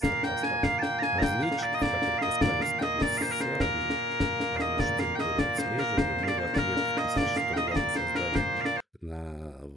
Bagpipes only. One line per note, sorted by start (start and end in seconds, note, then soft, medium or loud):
0.00 8.80 A#2 medium
0.00 8.80 A#3 medium
0.00 0.24 F5 loud
0.24 0.43 G5 loud
0.43 0.63 G#5 loud
0.63 0.79 F5 loud
0.79 0.99 G5 loud
0.79 0.82 A5 loud
0.99 1.03 A#5 loud
1.03 1.19 G#5 loud
1.19 1.23 A#5 loud
1.23 1.43 G5 loud
1.43 1.59 F5 loud
1.59 1.74 D5 medium
1.59 1.63 G5 medium
1.74 1.82 D#5 medium
1.82 2.18 D5 loud
2.18 2.42 D#5 medium
2.18 2.22 F5 medium
2.42 2.62 D5 loud
2.62 2.79 F5 medium
2.79 3.02 D#5 medium
2.79 2.83 G5 medium
3.02 3.18 D5 loud
3.18 3.22 F5 medium
3.22 3.31 C5 medium
3.31 3.41 A#4 medium
3.41 3.61 C5 medium
3.61 4.57 A#4 medium
4.57 4.61 F5 medium
4.61 4.80 D#5 medium
4.80 4.99 D5 medium
4.99 5.15 F5 loud
5.15 5.20 G5 medium
5.20 5.39 D#5 medium
5.39 5.58 D5 medium
5.58 5.79 C5 medium
5.79 5.98 A#4 medium
5.98 6.24 C5 loud
6.24 6.28 F5 medium
6.28 6.38 D5 medium
6.38 6.54 C5 medium
6.54 6.58 D5 medium
6.58 6.98 A#4 medium
6.98 7.17 D#5 loud
7.17 7.37 D5 loud
7.37 7.53 F5 loud
7.53 7.67 D#5 loud
7.53 7.57 G5 loud
7.67 7.76 D#5 medium
7.67 7.71 F5 medium
7.76 7.96 D5 loud
7.96 8.16 C5 medium
8.16 8.35 A#4 medium
8.35 8.61 C5 loud
8.61 8.65 F5 medium
8.65 8.77 D5 medium
8.77 8.80 C5 loud